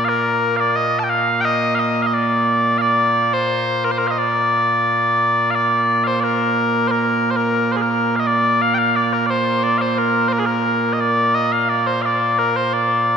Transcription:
bagpipes
Already playing: A#2 A#3
0.05 F5
0.09 A#4
0.57 D5 F5
0.76 D#5
0.99 A5
1.04 G5
1.10 F5
1.41 D#5 G5
1.75 F5
1.79 D#5
2.02 F5
2.07 D#5
2.14 D5
2.78 D5 F5
3.34 C5
3.85 A#4
3.92 C5
3.98 A#4
4.08 D#5 F5
4.18 D5
5.51 F5
5.55 D5
6.04 C5 F5
6.20 A#4 D5
6.88 A#4 C5
7.31 C5
7.36 A#4
7.72 C5
7.76 G#4
7.81 A#4
8.16 D#5 F5
8.27 D5
8.62 F5
8.74 G5
8.78 F5
8.96 D5
9.13 A#4
9.27 C5 D5
9.63 D5
9.78 C5 F5
9.98 A#4
10.28 C5
10.33 A#4
10.39 G#4
10.46 A#4
10.93 D#5
11.01 D5
11.35 D#5
11.52 F5
11.69 D5
11.87 C5
12.02 D5 F5
12.39 A#4
12.56 C5
12.73 D5

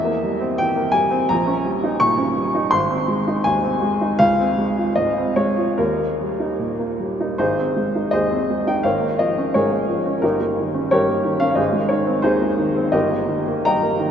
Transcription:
upright piano
Already playing: E2 E5
0.05 A#3
0.24 G3
0.40 C4
0.58 E3 G5
0.76 A#3
0.92 G3 G#5
1.11 C4
1.29 A#1 A#5
1.47 C#4
1.65 G3
1.84 D#4
2.00 A#2 C#6
2.18 C#4
2.37 G3
2.55 D#4
2.71 G#1 C6
2.90 C4
3.08 G#3
3.28 D#4
3.44 D#2 G#5
3.64 C4
3.82 G#3
4.01 D#4
4.19 C#2 F5
4.39 C4
4.58 G#3
4.78 F4
4.96 G#2 D#5
5.17 C4
5.36 G#3 C#5
5.57 F4
5.78 D#2 A#4
5.99 A#3
6.21 G3
6.40 D#4
6.59 A#2
6.79 A#3
7.00 G3
7.21 D#4
7.38 G#1 D#4 G#4 C5
7.58 C4
7.76 G#3
7.96 D#4
8.11 D#2 G#4 C5 D#5
8.31 C4
8.50 G#3
8.67 D#4 G5
8.83 G#1 A#4 C#5 F5
9.01 A#3
9.19 F3 D#5
9.38 C#4
9.54 G#2 G#4 A#4 C#5
9.72 A#3
9.89 F3
10.06 C#4
10.22 G1 D#4 G4 A#4
10.40 A#3
10.58 D#3
10.74 C#4
10.91 G2 G4 A#4 C#5
11.08 A#3
11.25 D#3
11.40 C#4 F5
11.51 F5
11.55 G#1 G#4 C5 D#5
11.73 G#3
11.89 D#3 C#5
12.06 C4
12.22 D#2 D#4 G#4 C5
12.41 G#3
12.59 D#3
12.76 C4
12.92 G1 G4 A#4 D#5
13.10 A#3
13.29 D#3
13.48 A#3
13.65 G2 D#5 G5 A#5
13.83 A#3
14.00 D#3

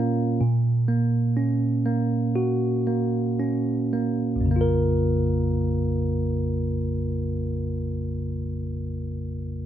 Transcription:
tine electric piano
Already playing: A#2 A#3 C#4 F4
0.41 A#2
0.88 A#3
1.37 C#4
1.86 A#3
2.36 F#4
2.87 A#3
3.40 C#4
3.93 A#3
4.36 A#1
4.41 F2
4.46 C#3
4.51 A#3
4.56 F4
4.61 A#4

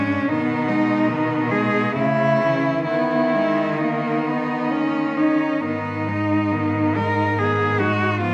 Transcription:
cello
Already playing: G#2 G#3 C#4 D4
0.28 B2 D#3 B3 D#4
0.68 G#3 D#4
1.09 D#3 B3
1.51 G#3 D#4 G#4
1.95 C#3 A3 E4
2.40 E3 C#4
2.85 D#3 B3 E4
3.34 G#3 D#4
3.78 A#3 B3 D#4
4.26 B3 D#4
4.71 A#3 C#4
5.15 C#4 D#4
5.19 D#4
5.62 G#2 D#3 B3 D#4
6.08 G#3 D#4
6.52 D#3 B3
6.96 G#3 D#4 A#4
7.38 D#3 B3 G#4
7.80 G#3 D#4 F#4
8.21 F3 B3 F4

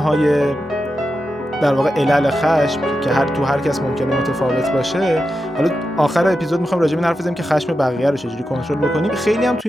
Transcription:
grand piano
Already playing: E2
0.00 G#3
0.12 G#4 B4
0.30 B3
0.41 B2 C#5
0.57 G#3
0.70 G#4 D#5
0.85 B3
0.98 B2 E5
1.13 G#3
1.27 G#4
1.40 B3
1.53 B2 F#5
1.68 G#3
1.80 G#4 G#5
1.95 B3
2.07 E2 F#5
2.20 G#3
2.32 G#4 E5
2.43 C#4
2.58 B2 D#5
2.73 G#3
2.83 G#4 C#5
2.99 C#4
3.10 E2 B4
3.26 G#3
3.37 G#4
3.50 C#4
3.65 B2
3.75 G#3
3.88 G#4
4.01 C#4
4.12 A1 C#5
4.26 A3
4.39 F#4
4.49 C#4 D#5
4.64 A2 E5
4.78 A3
4.91 F#4
5.02 C#4 F#5
5.17 A1 E5
5.30 A3
5.43 F#4
5.55 C#4 D#5
5.70 A2 C#5
5.83 A3
5.96 F#4
6.10 C#4
6.18 B1
6.23 B4
6.38 F#3
6.52 F#4
6.69 D#4
6.82 F#2
6.97 F#3
7.10 F#4
7.23 D#4
7.39 F#2
7.53 F#3
7.68 F#4
7.83 D#4
7.96 F#2
8.12 F#3
8.26 F#4
8.42 D#4
8.54 E2
8.70 G#3
8.83 E4 B4
8.96 B3
9.09 B2 C#5
9.25 G#3
9.37 E4 D#5
9.52 B3

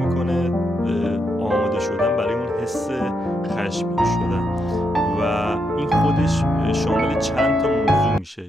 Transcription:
grand piano
Already playing: D5
0.04 F2
0.29 F3
0.53 G3
0.78 A#3
1.04 D4
1.27 A4
1.50 G4 C5
1.76 A#4
1.99 G4 D5
2.25 A#4
2.49 A4
2.74 D4
3.00 G3
3.25 F3
3.49 G3
3.74 F3
3.98 A#1 A#5
4.22 F2
4.47 F3
4.71 A3
4.95 D4 A5
5.20 D5
5.45 F4
5.69 A4
5.92 A1 G#5
6.17 E2
6.42 C#3
6.65 A3
6.89 E4 C#5 A5
6.96 E6 C#7
7.15 C#5
7.38 C#4 E5
7.64 A4
7.88 G#1 G#5
8.14 D#2

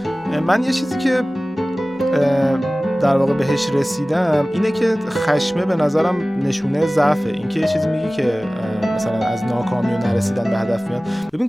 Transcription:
nylon-string guitar
0.04 E3 A4
0.25 F#3 C4
0.46 F#3
0.67 F#3 C4
0.91 C4 F#4
1.12 F#3 C4
1.35 F#3
1.56 F#3 C4 A4
1.77 B4
1.99 F#3 C4 C5
2.21 C4 D5
2.41 F#3 C4
2.62 D#3 C5
2.83 F#3 A3
3.03 F#3
3.27 F#3 A3
3.48 A3 B4
3.69 F#3 A3
3.90 F#3
4.13 F#3 A3
4.33 A4
4.54 F#3 A3
4.74 A3
4.95 F#3 A3
5.15 E3 B4
5.36 G3 B3
5.57 G3
5.77 G3 B3
5.98 B3 G4
6.20 G3 B3
6.41 G3
6.62 G3 B3
6.82 B4
7.03 G3 B3
7.23 B3
7.43 G3 B3
7.62 F#2 D#5
7.82 A3 B3
8.03 A3
8.23 A3 B3
8.43 F#3
8.62 A3 B3
8.82 A3 E5
9.01 A3 B3
9.21 F#5
9.41 A3 B3
9.63 F#3
9.82 A3 B3 E5
10.04 G2 D5
10.24 G3 B3
10.44 G3 E5
10.64 G3 B3
10.86 E3
11.05 G3 B3
11.26 G3

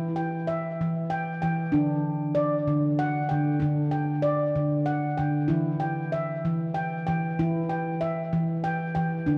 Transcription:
handpan
Already playing: E3 E4 G5
0.16 G5
0.47 E5
0.81 E3
1.10 G5
1.42 E3 G5
1.72 D3 D4
2.35 D5
2.68 D3
2.99 F#5
3.29 D3 G5
3.60 D3 D4
3.91 G5
4.22 D5
4.56 D3
4.86 F#5
5.17 D3 G5
5.48 E3 E4
5.80 G5
6.12 E5
6.45 E3
6.74 G5
7.07 E3 G5
7.39 E3 E4
7.69 G5
8.01 E5
8.33 E3
8.64 G5
8.95 E3 G5
9.26 D3 D4

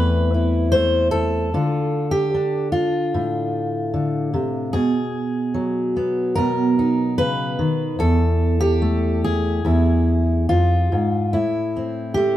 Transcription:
steel-string acoustic guitar
Already playing: E2 A3 C4 B4
0.34 E4
0.72 A3 C5
1.11 A4
1.54 D3 F4
2.11 G4
2.34 D4
2.72 F4
3.14 A2
3.94 D3
4.34 C3
4.73 B2 G#4
5.54 F#3
5.97 B3
6.35 B2 A#4
6.79 D#4
7.18 C#3 B4
7.59 D#3
7.99 E2 A4
8.60 G4
8.82 A3
9.24 G#4
9.65 E2 E4
10.49 F2 F4
10.92 G#2
11.33 A2 E4
11.76 C4
12.14 A3 G4

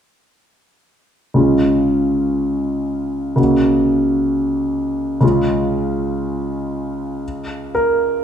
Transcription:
grand piano
1.34 C#2 G#3 C#4 F4
3.36 C#2 A#3 C#4 F#4
5.21 C#2 G#3 C#4 F4
7.75 A#4

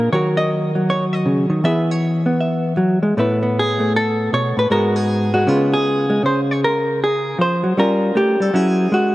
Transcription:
hollow-body jazz guitar
Already playing: D4 F4 A#4
0.12 D#3 F#3 F#4 A#4 C#5
0.37 D#5
0.75 F#3
0.90 C#5
1.13 D#5
1.26 C#3
1.50 D#3
1.64 E3 B3 E4 G#4 E5
1.91 C#5
2.26 B3
2.41 E5
2.77 F#3
3.03 G#3
3.17 A2 A3 B3 E4 B4
3.43 B3
3.59 G#4
3.80 A3
3.96 A4
4.33 B2 C#5
4.57 A2 B4
4.70 G#2 G#3 B3 F#4 A#4
4.96 G#4
5.34 G#3 F#4
5.47 C#3 G#3 B3 F4
5.74 G#4
6.10 G#3
6.23 C#3 C5
6.51 C#5
6.64 A#4
7.04 G#4
7.39 F3 C5
7.63 F#3
7.77 G3 C#4 F4 A#4
8.15 A3 G4
8.40 G3 A4
8.54 F#3 C#4 E4 G#4
8.92 G#3 F#4

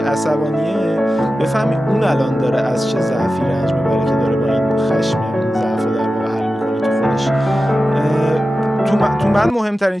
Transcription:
grand piano
Already playing: A2 E3 A3 C#4 A4 C#5 E5 A5
0.07 A5
0.31 A4
0.54 E5
0.75 C#4 A4
0.98 A3 C#5
1.18 C#2 A5
1.40 C#3 C#5
1.63 E3 E5
1.87 A3 A4
2.09 C#4 A5
2.31 A4
2.52 C#4 E5
2.74 A3 A4
2.96 E3 C#5
3.19 F#2 A5
3.41 C#3 C#5
3.63 E3 E5
3.85 A3 A4
4.06 C#4 A5
4.27 A4
4.48 C#4 E5
4.70 A3 A4
4.89 E3 C#5
5.12 A2 A5
5.33 F#3 C#5
5.54 A3 F#5
5.77 C#4 A4
5.98 A5
6.20 A4
6.40 F#5
6.61 C#4 A4
6.82 A3 C#5
7.03 C#2 A5
7.26 C#3 E5
7.46 G3 G5
7.69 A3 A4
7.92 A5
8.13 A4
8.35 G5
8.57 A3 A4
8.78 G3 E5
9.00 D2 A5
9.20 A2 D5
9.44 F3 F5

